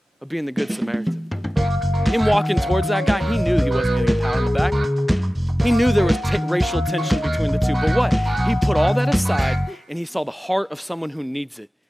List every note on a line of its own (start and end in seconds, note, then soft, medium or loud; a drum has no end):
0.57 snare medium
0.69 snare medium
0.81 high tom medium
0.94 high tom medium
1.07 mid tom medium
1.31 floor tom loud
1.44 floor tom medium
1.56 1.76 F#1 loud
1.56 1.74 A#3 medium
1.56 1.68 C#4 medium
1.56 1.68 F4 medium
1.56 1.67 A#4 loud
1.56 2.04 F5 loud
1.56 kick loud
1.56 closed hi-hat medium
1.69 muted clean electric guitar stroke soft
1.69 closed hi-hat soft
1.81 2.02 F#1 loud
1.81 muted clean electric guitar stroke soft
1.81 closed hi-hat medium
1.94 2.05 A#3 soft
1.94 2.06 C#4 soft
1.94 2.06 F4 medium
1.94 2.06 A#4 medium
1.94 closed hi-hat soft
2.06 2.60 F#5 loud
2.06 muted clean electric guitar stroke soft
2.06 kick loud
2.06 snare medium
2.06 clap medium
2.19 2.30 F#1 medium
2.19 2.31 A#3 medium
2.19 2.31 C#4 medium
2.19 2.31 F4 medium
2.19 2.31 A#4 medium
2.19 closed hi-hat medium
2.32 2.52 D#3 loud
2.32 closed hi-hat medium
2.44 muted clean electric guitar stroke soft
2.44 closed hi-hat soft
2.56 2.74 F#3 medium
2.56 2.69 C#4 medium
2.56 2.69 F4 medium
2.56 2.68 A#4 medium
2.56 kick loud
2.56 closed hi-hat medium
2.61 2.98 F5 loud
2.69 2.80 D#2 loud
2.69 muted clean electric guitar stroke soft
2.69 closed hi-hat soft
2.82 3.02 D#3 medium
2.82 muted clean electric guitar stroke soft
2.82 closed hi-hat medium
2.94 3.07 F#3 soft
2.94 3.07 C#4 medium
2.94 3.07 F4 medium
2.94 3.08 C#5 medium
2.94 closed hi-hat soft
2.99 3.36 C#5 medium
3.08 muted clean electric guitar stroke soft
3.08 kick loud
3.08 snare loud
3.08 clap loud
3.20 3.30 D#2 medium
3.20 3.32 F#3 medium
3.20 3.32 C#4 medium
3.20 3.32 F4 medium
3.20 3.33 A#4 medium
3.20 closed hi-hat soft
3.33 3.43 A1 medium
3.33 3.60 D#5 medium
3.33 muted clean electric guitar stroke soft
3.33 open hi-hat medium
3.45 3.59 A#1 medium
3.45 muted clean electric guitar stroke soft
3.45 closed hi-hat soft
3.58 3.78 B1 loud
3.58 3.98 B4 medium
3.58 muted clean electric guitar stroke soft
3.58 kick medium
3.58 closed hi-hat medium
3.71 3.83 B3 medium
3.71 3.83 D#4 medium
3.71 3.84 G#4 medium
3.71 3.84 B4 medium
3.71 closed hi-hat soft
3.84 4.03 B1 loud
3.84 3.97 B3 medium
3.84 3.98 D#4 medium
3.84 3.97 G#4 medium
3.84 3.96 B4 medium
3.84 closed hi-hat medium
3.96 4.36 A#4 loud
3.96 muted clean electric guitar stroke medium
3.96 closed hi-hat soft
4.08 4.28 G#1 medium
4.08 muted clean electric guitar stroke soft
4.08 kick loud
4.08 snare loud
4.08 clap medium
4.21 4.34 D#4 medium
4.21 4.35 G#4 medium
4.21 4.36 B4 medium
4.21 closed hi-hat medium
4.25 4.34 B3 medium
4.33 4.53 B1 loud
4.33 4.48 B3 medium
4.33 4.48 D#4 medium
4.33 4.47 G#4 medium
4.33 4.47 B4 medium
4.33 closed hi-hat medium
4.37 5.07 G#4 medium
4.46 muted clean electric guitar stroke soft
4.46 closed hi-hat soft
4.58 4.69 C#2 loud
4.58 muted clean electric guitar stroke soft
4.58 kick loud
4.58 closed hi-hat medium
4.72 4.81 C#2 loud
4.72 4.84 G#3 medium
4.72 4.85 D#4 medium
4.72 4.85 F#4 medium
4.72 4.85 B4 medium
4.72 closed hi-hat soft
4.84 5.04 C#3 medium
4.84 muted clean electric guitar stroke soft
4.84 closed hi-hat medium
4.96 muted clean electric guitar stroke soft
4.96 closed hi-hat soft
5.09 5.29 F#2 loud
5.09 muted clean electric guitar stroke soft
5.09 kick loud
5.09 snare loud
5.09 clap loud
5.22 muted clean electric guitar stroke medium
5.22 closed hi-hat soft
5.35 5.60 F1 medium
5.35 open hi-hat medium
5.47 muted clean electric guitar stroke soft
5.47 closed hi-hat soft
5.59 5.79 F#1 loud
5.59 5.78 A#3 medium
5.59 5.73 C#4 medium
5.59 5.73 F4 medium
5.59 5.72 A#4 medium
5.59 6.13 F5 medium
5.59 kick loud
5.59 closed hi-hat medium
5.73 muted clean electric guitar stroke soft
5.73 closed hi-hat medium
5.85 6.05 F#1 loud
5.85 muted clean electric guitar stroke soft
5.85 closed hi-hat medium
5.97 6.09 A#3 soft
5.97 6.10 C#4 medium
5.97 6.10 F4 medium
5.97 6.10 A#4 medium
5.97 closed hi-hat soft
6.10 6.63 F#5 medium
6.10 muted clean electric guitar stroke soft
6.10 kick loud
6.10 snare loud
6.10 clap medium
6.22 6.33 F#1 medium
6.22 6.35 A#3 medium
6.22 6.35 C#4 medium
6.22 6.35 F4 medium
6.22 6.35 A#4 medium
6.22 closed hi-hat soft
6.35 6.56 D#3 loud
6.35 muted clean electric guitar stroke soft
6.35 closed hi-hat medium
6.48 muted clean electric guitar stroke soft
6.48 closed hi-hat soft
6.60 6.79 F#3 medium
6.60 6.73 C#4 medium
6.60 6.72 F4 medium
6.60 6.72 A#4 medium
6.60 7.13 F5 loud
6.60 kick loud
6.60 closed hi-hat medium
6.73 6.84 D#2 medium
6.73 muted clean electric guitar stroke medium
6.73 closed hi-hat soft
6.85 7.06 D#3 medium
6.85 muted clean electric guitar stroke soft
6.85 closed hi-hat medium
6.98 7.09 F#3 medium
6.98 7.10 C#4 soft
6.98 7.10 F4 medium
6.98 7.11 C#5 medium
6.98 closed hi-hat soft
7.10 7.64 D#5 medium
7.10 muted clean electric guitar stroke soft
7.10 kick loud
7.10 snare loud
7.10 clap loud
7.23 7.34 D#2 medium
7.23 7.35 F#3 medium
7.23 7.35 C#4 medium
7.23 7.35 F4 medium
7.23 7.36 A#4 medium
7.23 closed hi-hat soft
7.36 7.47 A1 medium
7.36 muted clean electric guitar stroke soft
7.36 open hi-hat medium
7.49 7.60 A#1 medium
7.49 muted clean electric guitar stroke medium
7.49 closed hi-hat soft
7.62 7.81 B1 loud
7.62 8.13 F#5 loud
7.62 muted clean electric guitar stroke soft
7.62 kick medium
7.62 closed hi-hat medium
7.74 7.86 G#3 medium
7.74 7.87 D#4 medium
7.74 7.87 F#4 medium
7.74 7.88 B4 medium
7.74 closed hi-hat soft
7.87 8.07 B1 loud
7.87 8.01 G#3 medium
7.87 8.00 D#4 medium
7.87 7.99 F#4 medium
7.87 7.99 B4 medium
7.87 kick medium
7.87 closed hi-hat medium
8.00 muted clean electric guitar stroke soft
8.00 closed hi-hat soft
8.11 8.32 G#1 medium
8.11 8.26 F#5 loud
8.11 muted clean electric guitar stroke soft
8.11 kick loud
8.11 snare loud
8.11 clap medium
8.24 8.37 G#3 medium
8.24 8.37 D#4 medium
8.24 8.38 F#4 medium
8.24 8.39 B4 medium
8.24 8.39 G#5 medium
8.24 closed hi-hat soft
8.37 8.57 B1 loud
8.37 8.52 G#3 medium
8.37 8.51 D#4 medium
8.37 8.50 F#4 medium
8.37 8.49 B4 medium
8.37 9.11 F#5 medium
8.37 closed hi-hat medium
8.50 muted clean electric guitar stroke soft
8.50 closed hi-hat soft
8.61 8.73 C#2 medium
8.61 muted clean electric guitar stroke soft
8.61 kick loud
8.61 closed hi-hat medium
8.75 8.85 C#2 medium
8.75 8.87 G#3 medium
8.75 8.88 C#4 medium
8.75 8.88 F#4 medium
8.75 8.88 B4 medium
8.75 snare soft
8.75 closed hi-hat soft
8.87 9.08 C#3 loud
8.87 muted clean electric guitar stroke soft
8.87 closed hi-hat medium
9.00 muted clean electric guitar stroke soft
9.00 closed hi-hat soft
9.12 9.33 F#2 medium
9.12 muted clean electric guitar stroke soft
9.12 kick loud
9.12 snare loud
9.12 clap loud
9.25 9.37 G#3 medium
9.25 9.36 C#4 medium
9.25 9.38 F#4 medium
9.25 9.38 B4 medium
9.25 closed hi-hat soft
9.37 9.62 F#1 medium
9.37 9.53 F#3 medium
9.37 9.53 C#4 medium
9.37 9.54 F4 medium
9.37 9.54 A#4 medium
9.37 9.63 F#5 medium
9.37 kick loud
9.37 crash medium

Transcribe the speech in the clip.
of being the good Samaritan. Him walking towards that guy, he knew he wasn't going to get pat on the back. He knew there was t- racial tension between the two. But what? He put all that aside and he saw the heart of someone who needs it.